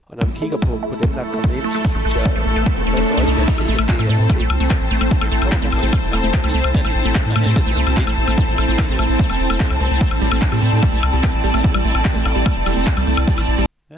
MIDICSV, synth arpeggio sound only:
0, 0, Header, 1, 2, 480
1, 0, Start_track
1, 0, Key_signature, 0, "minor"
1, 0, Tempo, 408163
1, 252, Time_signature, 4, 2, 24, 8
1, 16063, End_track
2, 0, Start_track
2, 0, Title_t, "Synth arpeggio sound"
2, 0, Program_c, 0, 84
2, 252, Note_on_c, 0, 57, 80
2, 280, Note_off_c, 0, 57, 0
2, 493, Note_on_c, 0, 57, 78
2, 520, Note_off_c, 0, 57, 0
2, 612, Note_on_c, 0, 57, 76
2, 640, Note_off_c, 0, 57, 0
2, 852, Note_on_c, 0, 57, 77
2, 880, Note_off_c, 0, 57, 0
2, 972, Note_on_c, 0, 57, 78
2, 1000, Note_off_c, 0, 57, 0
2, 1212, Note_on_c, 0, 57, 82
2, 1240, Note_off_c, 0, 57, 0
2, 1332, Note_on_c, 0, 57, 78
2, 1360, Note_off_c, 0, 57, 0
2, 1572, Note_on_c, 0, 57, 74
2, 1600, Note_off_c, 0, 57, 0
2, 1692, Note_on_c, 0, 57, 84
2, 1720, Note_off_c, 0, 57, 0
2, 1933, Note_on_c, 0, 57, 77
2, 1960, Note_off_c, 0, 57, 0
2, 2053, Note_on_c, 0, 57, 78
2, 2080, Note_off_c, 0, 57, 0
2, 2292, Note_on_c, 0, 57, 73
2, 2320, Note_off_c, 0, 57, 0
2, 2412, Note_on_c, 0, 57, 76
2, 2440, Note_off_c, 0, 57, 0
2, 2652, Note_on_c, 0, 57, 76
2, 2680, Note_off_c, 0, 57, 0
2, 2772, Note_on_c, 0, 57, 82
2, 2800, Note_off_c, 0, 57, 0
2, 3012, Note_on_c, 0, 57, 79
2, 3040, Note_off_c, 0, 57, 0
2, 3132, Note_on_c, 0, 57, 81
2, 3160, Note_off_c, 0, 57, 0
2, 3372, Note_on_c, 0, 57, 74
2, 3400, Note_off_c, 0, 57, 0
2, 3492, Note_on_c, 0, 57, 75
2, 3520, Note_off_c, 0, 57, 0
2, 3732, Note_on_c, 0, 57, 76
2, 3760, Note_off_c, 0, 57, 0
2, 3852, Note_on_c, 0, 57, 82
2, 3880, Note_off_c, 0, 57, 0
2, 4093, Note_on_c, 0, 57, 79
2, 4120, Note_off_c, 0, 57, 0
2, 4332, Note_on_c, 0, 57, 80
2, 4360, Note_off_c, 0, 57, 0
2, 4452, Note_on_c, 0, 57, 71
2, 4480, Note_off_c, 0, 57, 0
2, 4692, Note_on_c, 0, 57, 80
2, 4720, Note_off_c, 0, 57, 0
2, 4813, Note_on_c, 0, 57, 84
2, 4840, Note_off_c, 0, 57, 0
2, 5052, Note_on_c, 0, 57, 84
2, 5080, Note_off_c, 0, 57, 0
2, 5172, Note_on_c, 0, 57, 80
2, 5200, Note_off_c, 0, 57, 0
2, 5412, Note_on_c, 0, 57, 77
2, 5440, Note_off_c, 0, 57, 0
2, 5532, Note_on_c, 0, 57, 86
2, 5560, Note_off_c, 0, 57, 0
2, 5772, Note_on_c, 0, 57, 79
2, 5800, Note_off_c, 0, 57, 0
2, 5892, Note_on_c, 0, 57, 78
2, 5920, Note_off_c, 0, 57, 0
2, 6132, Note_on_c, 0, 57, 75
2, 6160, Note_off_c, 0, 57, 0
2, 6252, Note_on_c, 0, 57, 81
2, 6280, Note_off_c, 0, 57, 0
2, 6492, Note_on_c, 0, 57, 81
2, 6520, Note_off_c, 0, 57, 0
2, 6612, Note_on_c, 0, 57, 80
2, 6640, Note_off_c, 0, 57, 0
2, 6852, Note_on_c, 0, 57, 77
2, 6880, Note_off_c, 0, 57, 0
2, 6972, Note_on_c, 0, 57, 87
2, 7000, Note_off_c, 0, 57, 0
2, 7212, Note_on_c, 0, 57, 78
2, 7240, Note_off_c, 0, 57, 0
2, 7332, Note_on_c, 0, 57, 76
2, 7360, Note_off_c, 0, 57, 0
2, 7572, Note_on_c, 0, 57, 73
2, 7600, Note_off_c, 0, 57, 0
2, 7692, Note_on_c, 0, 57, 76
2, 7720, Note_off_c, 0, 57, 0
2, 7932, Note_on_c, 0, 57, 83
2, 7960, Note_off_c, 0, 57, 0
2, 8052, Note_on_c, 0, 57, 79
2, 8080, Note_off_c, 0, 57, 0
2, 8292, Note_on_c, 0, 57, 73
2, 8320, Note_off_c, 0, 57, 0
2, 8413, Note_on_c, 0, 57, 81
2, 8440, Note_off_c, 0, 57, 0
2, 8652, Note_on_c, 0, 57, 79
2, 8680, Note_off_c, 0, 57, 0
2, 8772, Note_on_c, 0, 57, 79
2, 8800, Note_off_c, 0, 57, 0
2, 9012, Note_on_c, 0, 57, 77
2, 9040, Note_off_c, 0, 57, 0
2, 9132, Note_on_c, 0, 57, 77
2, 9160, Note_off_c, 0, 57, 0
2, 9372, Note_on_c, 0, 57, 84
2, 9400, Note_off_c, 0, 57, 0
2, 9492, Note_on_c, 0, 57, 75
2, 9520, Note_off_c, 0, 57, 0
2, 9733, Note_on_c, 0, 57, 81
2, 9760, Note_off_c, 0, 57, 0
2, 9852, Note_on_c, 0, 57, 83
2, 9880, Note_off_c, 0, 57, 0
2, 10092, Note_on_c, 0, 57, 80
2, 10120, Note_off_c, 0, 57, 0
2, 10212, Note_on_c, 0, 57, 75
2, 10240, Note_off_c, 0, 57, 0
2, 10452, Note_on_c, 0, 57, 79
2, 10480, Note_off_c, 0, 57, 0
2, 10572, Note_on_c, 0, 57, 82
2, 10600, Note_off_c, 0, 57, 0
2, 10812, Note_on_c, 0, 57, 81
2, 10840, Note_off_c, 0, 57, 0
2, 10932, Note_on_c, 0, 57, 80
2, 10960, Note_off_c, 0, 57, 0
2, 11172, Note_on_c, 0, 57, 76
2, 11218, Note_off_c, 0, 57, 0
2, 11292, Note_on_c, 0, 60, 83
2, 11338, Note_off_c, 0, 60, 0
2, 11532, Note_on_c, 0, 57, 83
2, 11601, Note_off_c, 0, 57, 0
2, 11652, Note_on_c, 0, 57, 78
2, 11680, Note_off_c, 0, 57, 0
2, 11772, Note_on_c, 0, 57, 84
2, 11800, Note_off_c, 0, 57, 0
2, 12012, Note_on_c, 0, 55, 104
2, 12040, Note_off_c, 0, 55, 0
2, 12132, Note_on_c, 0, 57, 72
2, 12160, Note_off_c, 0, 57, 0
2, 12372, Note_on_c, 0, 55, 106
2, 12400, Note_off_c, 0, 55, 0
2, 12492, Note_on_c, 0, 57, 84
2, 12520, Note_off_c, 0, 57, 0
2, 12732, Note_on_c, 0, 55, 106
2, 12760, Note_off_c, 0, 55, 0
2, 12852, Note_on_c, 0, 57, 76
2, 12880, Note_off_c, 0, 57, 0
2, 13092, Note_on_c, 0, 55, 102
2, 13119, Note_off_c, 0, 55, 0
2, 13212, Note_on_c, 0, 57, 88
2, 13240, Note_off_c, 0, 57, 0
2, 13452, Note_on_c, 0, 55, 108
2, 13480, Note_off_c, 0, 55, 0
2, 13572, Note_on_c, 0, 57, 79
2, 13600, Note_off_c, 0, 57, 0
2, 13812, Note_on_c, 0, 55, 96
2, 13840, Note_off_c, 0, 55, 0
2, 13932, Note_on_c, 0, 57, 78
2, 13960, Note_off_c, 0, 57, 0
2, 14172, Note_on_c, 0, 55, 99
2, 14200, Note_off_c, 0, 55, 0
2, 14292, Note_on_c, 0, 57, 81
2, 14319, Note_off_c, 0, 57, 0
2, 14532, Note_on_c, 0, 55, 106
2, 14560, Note_off_c, 0, 55, 0
2, 14652, Note_on_c, 0, 57, 83
2, 14680, Note_off_c, 0, 57, 0
2, 14892, Note_on_c, 0, 55, 103
2, 14920, Note_off_c, 0, 55, 0
2, 15013, Note_on_c, 0, 57, 78
2, 15040, Note_off_c, 0, 57, 0
2, 15252, Note_on_c, 0, 55, 100
2, 15280, Note_off_c, 0, 55, 0
2, 15373, Note_on_c, 0, 57, 81
2, 15400, Note_off_c, 0, 57, 0
2, 15612, Note_on_c, 0, 55, 108
2, 15640, Note_off_c, 0, 55, 0
2, 15732, Note_on_c, 0, 57, 80
2, 15760, Note_off_c, 0, 57, 0
2, 15972, Note_on_c, 0, 55, 98
2, 16000, Note_off_c, 0, 55, 0
2, 16063, End_track
0, 0, End_of_file